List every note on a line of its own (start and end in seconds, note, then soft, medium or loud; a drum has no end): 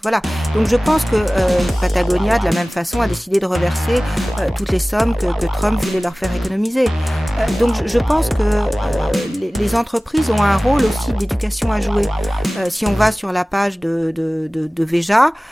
0.03 closed hi-hat medium
0.24 0.64 D#2 loud
0.24 snare medium
0.24 closed hi-hat medium
0.45 closed hi-hat medium
0.65 0.84 G#1 medium
0.65 kick medium
0.65 closed hi-hat medium
0.86 0.95 G#1 medium
0.86 snare loud
0.86 closed hi-hat medium
0.96 1.15 A#1 loud
1.07 closed hi-hat medium
1.17 1.36 G#1 loud
1.17 kick medium
1.27 closed hi-hat medium
1.38 1.57 G#1 medium
1.38 kick loud
1.38 snare medium
1.48 snare medium
1.48 closed hi-hat medium
1.58 1.67 F#1 loud
1.58 snare medium
1.69 2.09 G#1 medium
1.69 kick loud
1.69 closed hi-hat medium
1.69 crash medium
1.90 closed hi-hat medium
2.10 2.50 G#1 medium
2.10 closed hi-hat medium
2.31 closed hi-hat medium
2.52 snare loud
2.52 closed hi-hat medium
2.72 closed hi-hat medium
2.93 3.12 A#1 medium
2.93 closed hi-hat medium
3.14 closed hi-hat medium
3.34 closed hi-hat medium
3.55 3.95 D#2 medium
3.55 closed hi-hat medium
3.76 closed hi-hat medium
3.96 4.15 G#1 medium
3.96 closed hi-hat medium
4.17 4.26 G#1 loud
4.17 snare loud
4.17 closed hi-hat medium
4.27 4.57 A#1 loud
4.38 closed hi-hat medium
4.48 kick medium
4.58 closed hi-hat medium
4.69 kick loud
4.79 closed hi-hat medium
5.00 5.40 G#1 medium
5.00 kick loud
5.00 closed hi-hat medium
5.20 closed hi-hat medium
5.41 5.81 G#1 loud
5.41 closed hi-hat medium
5.62 closed hi-hat medium
5.83 snare loud
5.83 closed hi-hat medium
6.03 closed hi-hat medium
6.24 6.43 A#1 loud
6.24 closed hi-hat medium
6.45 closed hi-hat medium
6.65 closed hi-hat medium
6.86 7.26 D#2 medium
6.86 closed hi-hat medium
7.07 closed hi-hat medium
7.27 7.46 G#1 loud
7.27 closed hi-hat medium
7.48 8.29 A#1 loud
7.48 snare loud
7.48 closed hi-hat medium
7.69 closed hi-hat medium
7.79 kick medium
7.90 closed hi-hat medium
8.00 kick loud
8.10 closed hi-hat medium
8.31 8.71 G#1 medium
8.31 kick loud
8.31 closed hi-hat medium
8.52 closed hi-hat medium
8.72 9.12 G#1 loud
8.72 closed hi-hat medium
8.93 closed hi-hat soft
9.14 snare loud
9.14 closed hi-hat medium
9.34 closed hi-hat soft
9.55 9.74 A#1 medium
9.55 closed hi-hat medium
9.76 closed hi-hat medium
9.96 closed hi-hat medium
10.17 10.57 D#2 medium
10.17 closed hi-hat medium
10.38 closed hi-hat medium
10.58 10.78 G#1 medium
10.58 closed hi-hat soft
10.79 10.88 G#1 loud
10.79 snare loud
10.79 closed hi-hat medium
10.89 11.19 A#1 medium
11.00 closed hi-hat soft
11.10 kick medium
11.21 closed hi-hat medium
11.31 kick loud
11.41 closed hi-hat medium
11.62 12.02 G#1 loud
11.62 kick loud
11.62 closed hi-hat medium
11.83 closed hi-hat medium
12.03 12.43 G#1 loud
12.03 closed hi-hat medium
12.24 closed hi-hat soft
12.45 snare loud
12.45 closed hi-hat medium
12.65 closed hi-hat medium
12.86 13.05 A#1 medium
12.86 closed hi-hat medium
13.07 closed hi-hat medium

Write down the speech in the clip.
Voilà. Donc je pense que euh, Patagonia, de la même façon, a décidé de reverser euh, toutes les sommes que, Trump voulait leur faire économiser. donc je, pense que les, entreprises ont un rôle aussi d'éducation à jouer. si on va sur la page de, de, de, Veja,